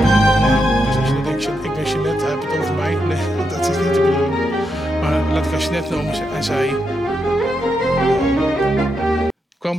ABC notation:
X:1
M:3/4
L:1/8
Q:1/4=155
K:Ab
V:1 name="Violin section"
g2 a3 z | e f a g a2 | b _g a f e g | f g2 a b g |
e4- e z | e f2 g a f | g a c' b c' g | d e g f g2 |]
V:2 name="Violin section"
g'2 a'3 z | c e c e c e | c e c e c e | d4 =d2 |
e2 a f e g | e e e e e e | f f f f f f | f f f f e e |]
V:3 name="Cello section"
A,,2 C, B,, C, D, | E F A G A2 | B _G A F E G | F G2 A B G |
E4- E z | E F2 G A F | G A c B c G | D E G F G2 |]
V:4 name="Viola section"
c4- c z | [EA] [Cc] [EA] [Cc] [EA] [Cc] | [EA] [C_G] [EA] [CG] [EA] [CG] | [DA]4 [B,A]2 |
[CA]4 [B,G] z | [CA] [CA] [CA] [CA] [CA] [CA] | [CA] [CA] [CA] [CA] [CA] [CA] | [DB] [DB] [DB] [DB] [DB] [DB] |]
V:5 name="Double bass section" clef=bass
A,,,4- A,,, z | A,,,6 | _G,,6 | F,,6 |
E,,4- E,, z | A,,,2 A,,,2 A,,,2 | F,,,2 F,,,2 F,,,2 | D,,2 D,,2 E,,2 |]